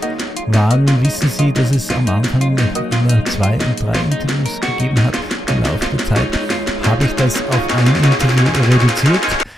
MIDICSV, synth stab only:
0, 0, Header, 1, 2, 480
1, 0, Start_track
1, 0, Key_signature, -6, "minor"
1, 0, Tempo, 340909
1, 1235, Time_signature, 4, 2, 24, 8
1, 13279, End_track
2, 0, Start_track
2, 0, Title_t, "Synth stab"
2, 0, Program_c, 0, 62
2, 33, Note_on_c, 0, 66, 83
2, 34, Note_on_c, 0, 58, 93
2, 34, Note_on_c, 0, 75, 102
2, 965, Note_off_c, 0, 66, 0
2, 965, Note_off_c, 0, 75, 0
2, 966, Note_off_c, 0, 58, 0
2, 995, Note_on_c, 0, 58, 84
2, 995, Note_on_c, 0, 66, 80
2, 995, Note_on_c, 0, 75, 93
2, 1098, Note_off_c, 0, 58, 0
2, 1099, Note_off_c, 0, 66, 0
2, 1099, Note_off_c, 0, 75, 0
2, 1957, Note_on_c, 0, 58, 76
2, 1957, Note_on_c, 0, 66, 71
2, 1957, Note_on_c, 0, 75, 83
2, 2059, Note_off_c, 0, 58, 0
2, 2059, Note_off_c, 0, 66, 0
2, 2059, Note_off_c, 0, 75, 0
2, 3876, Note_on_c, 0, 58, 91
2, 3876, Note_on_c, 0, 66, 84
2, 3876, Note_on_c, 0, 75, 104
2, 4807, Note_off_c, 0, 58, 0
2, 4807, Note_off_c, 0, 66, 0
2, 4807, Note_off_c, 0, 75, 0
2, 7715, Note_on_c, 0, 56, 86
2, 7715, Note_on_c, 0, 65, 78
2, 7716, Note_on_c, 0, 73, 94
2, 7936, Note_off_c, 0, 56, 0
2, 7936, Note_off_c, 0, 65, 0
2, 7936, Note_off_c, 0, 73, 0
2, 8675, Note_on_c, 0, 65, 79
2, 8675, Note_on_c, 0, 73, 94
2, 8676, Note_on_c, 0, 56, 87
2, 8896, Note_off_c, 0, 56, 0
2, 8896, Note_off_c, 0, 65, 0
2, 8896, Note_off_c, 0, 73, 0
2, 9635, Note_on_c, 0, 56, 91
2, 9635, Note_on_c, 0, 65, 81
2, 9635, Note_on_c, 0, 73, 97
2, 9856, Note_off_c, 0, 56, 0
2, 9856, Note_off_c, 0, 65, 0
2, 9856, Note_off_c, 0, 73, 0
2, 10594, Note_on_c, 0, 56, 94
2, 10594, Note_on_c, 0, 65, 82
2, 10594, Note_on_c, 0, 73, 101
2, 10815, Note_off_c, 0, 56, 0
2, 10816, Note_off_c, 0, 65, 0
2, 10816, Note_off_c, 0, 73, 0
2, 10834, Note_on_c, 0, 56, 92
2, 10834, Note_on_c, 0, 65, 82
2, 10834, Note_on_c, 0, 73, 102
2, 11295, Note_off_c, 0, 56, 0
2, 11295, Note_off_c, 0, 65, 0
2, 11295, Note_off_c, 0, 73, 0
2, 11313, Note_on_c, 0, 56, 94
2, 11313, Note_on_c, 0, 65, 85
2, 11313, Note_on_c, 0, 73, 101
2, 11775, Note_off_c, 0, 56, 0
2, 11775, Note_off_c, 0, 65, 0
2, 11775, Note_off_c, 0, 73, 0
2, 11794, Note_on_c, 0, 56, 92
2, 11794, Note_on_c, 0, 65, 83
2, 11794, Note_on_c, 0, 73, 101
2, 12255, Note_off_c, 0, 56, 0
2, 12255, Note_off_c, 0, 65, 0
2, 12255, Note_off_c, 0, 73, 0
2, 12275, Note_on_c, 0, 56, 98
2, 12275, Note_on_c, 0, 65, 87
2, 12275, Note_on_c, 0, 73, 105
2, 12736, Note_off_c, 0, 56, 0
2, 12736, Note_off_c, 0, 65, 0
2, 12736, Note_off_c, 0, 73, 0
2, 12754, Note_on_c, 0, 73, 101
2, 12755, Note_on_c, 0, 56, 95
2, 12755, Note_on_c, 0, 65, 88
2, 12975, Note_off_c, 0, 73, 0
2, 12976, Note_off_c, 0, 56, 0
2, 12976, Note_off_c, 0, 65, 0
2, 12994, Note_on_c, 0, 56, 96
2, 12994, Note_on_c, 0, 65, 88
2, 12994, Note_on_c, 0, 73, 105
2, 13215, Note_off_c, 0, 56, 0
2, 13215, Note_off_c, 0, 65, 0
2, 13215, Note_off_c, 0, 73, 0
2, 13234, Note_on_c, 0, 56, 97
2, 13234, Note_on_c, 0, 65, 88
2, 13234, Note_on_c, 0, 73, 104
2, 13279, Note_off_c, 0, 56, 0
2, 13279, Note_off_c, 0, 65, 0
2, 13279, Note_off_c, 0, 73, 0
2, 13279, End_track
0, 0, End_of_file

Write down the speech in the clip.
waren, wissen Sie, dass es am Anfang immer zwei und drei Interviews gegeben hat. Im Laufe der Zeit habe ich das auf ein Interview reduziert.